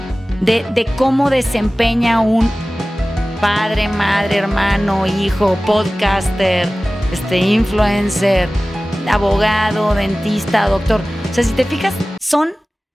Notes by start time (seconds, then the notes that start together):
Already playing: F#5
0.09 F#2, muted overdriven electric guitar stroke, kick, open hi-hat
0.29 F#3, muted overdriven electric guitar stroke, kick
0.48 F#2 C#3 F#3 A3 C#4, snare, open hi-hat
0.65 F#2 E5, muted overdriven electric guitar stroke
0.86 B1 B2 F#3 B3 D#4 D#5, kick, open hi-hat
1.06 B2, muted overdriven electric guitar stroke
1.25 B1, muted overdriven electric guitar stroke, snare, open hi-hat
1.45 B2 F#3 B3 D#4, kick
1.64 B1, muted overdriven electric guitar stroke, kick, open hi-hat
1.81 B2 F#5, muted overdriven electric guitar stroke, kick
2.02 B1 B2 F#3 B3 D#4, snare, open hi-hat
2.21 B1, muted overdriven electric guitar stroke
2.40 E2 E3 G#3 B3 E4 G#5, kick, crash
2.59 E3, ride
2.68 E2
2.78 E3 G#3 B3 E4 G#5, snare, ride
2.98 E2 E5, kick, ride
3.17 E3 F#5, kick, ride
3.35 E2 G#3 B3 E4 G#5, ride
3.55 E3 G#3 B3 E4 A5, snare, ride
3.73 E2 E3 A3 C#4 E4, kick, ride
3.86 F#5
3.93 E2 E3 A3 C#4 E4, ride
4.12 E3 E5, ride
4.22 E2
4.31 E3 A3 C#4 E4 F#5, snare, ride
4.51 E2 E5, kick, ride
4.70 E3 C#5, kick, ride
4.88 E2 A3 C#4 E4, ride
5.06 E2 E3 A3 C#4 E4 G#5, snare, ride
5.26 F#2 F#3 A3 C#4 F#4, kick, ride
5.47 F#2 F#3 A3 C#4 F#4 F#5, ride
5.64 F#3 A5, ride
5.76 F#2
5.85 F#3 A3 C#4 F#4, snare, ride
6.05 F#2 G#5, kick, ride
6.24 F#3 F#5, kick, ride
6.43 F#2 A3 C#4 F#4 E5, ride
6.63 F#3 A3 C#4 F#4, snare, ride
6.83 F#2 A3 C#4 F#4 D#5, kick, ride
7.01 B1 B2 D#3 F#3 B3 F#4, kick, ride
7.22 B2 E5, ride
7.31 B1
7.40 B2 D#3 F#3 B3 F#4 F#5, snare, ride
7.59 B1, kick, ride
7.78 B2, kick, ride
7.97 B1 B3 F#4, ride
8.01 F#3
8.15 B2 D#3 F#3 B3 F#4, snare, ride
8.35 D#2 B3 F#4, kick, ride
8.39 F#3
8.54 E2 E3 G#3 B3 E4, kick, crash
8.74 E3 G#5, ride
8.84 E2
8.92 E3 G#3 B3 E4, snare, ride
9.12 E2 B5, kick, ride
9.31 E3, kick, ride
9.35 G#5
9.51 E2 G#3 B3 E4, ride
9.57 G#5
9.70 E3 G#3 B3 E4, snare, ride
9.76 F#5
9.89 E2 E3 A3 C#4 E4, kick, ride
9.96 E5
10.08 E2 E3 A3 C#4 E4, ride
10.14 E5
10.28 E3, ride
10.38 E2
10.47 E3 A3 C#4 E4, snare, ride
10.67 E2, kick, ride
10.86 E3, kick, ride
11.04 E2 A3 C#4 E4, ride
11.24 E2 E3 A3 C#4 E4, snare, ride
11.43 F#2 C#3 F#3 A3 C#4 F#4, kick, ride
11.60 F#2 C#3 F#3 A3, ride
11.65 C#4 F#4
11.80 F#3, ride
11.90 F#2
11.99 F#2 C#3 F#3, snare, ride
12.04 A3 C#4 F#4